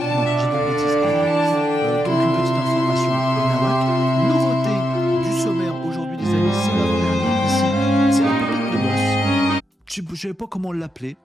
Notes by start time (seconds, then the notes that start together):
0.00 B2 D4 D5 A5
0.26 E5
0.52 D3 F5
1.02 E3 G5
1.27 A5
1.54 D3 G5
2.06 C3 E4 E5 C6
2.33 F4
2.58 E4
2.83 F4
3.10 G4
3.35 G#4
3.62 G4
3.87 F4
4.13 E4
4.65 G4
4.91 F4
5.17 E4
5.69 C4
6.19 G#2 F3 C5 G#5
6.46 G3
6.71 F2 G#3
7.21 G2 A#3 G5
7.48 C4
7.72 G#2 C#4 F5
8.22 A#2 D#4 G4 D#5
8.49 A#3
8.73 G#2 C4 G#4
9.24 G2 C#4 A#4
9.49 D#4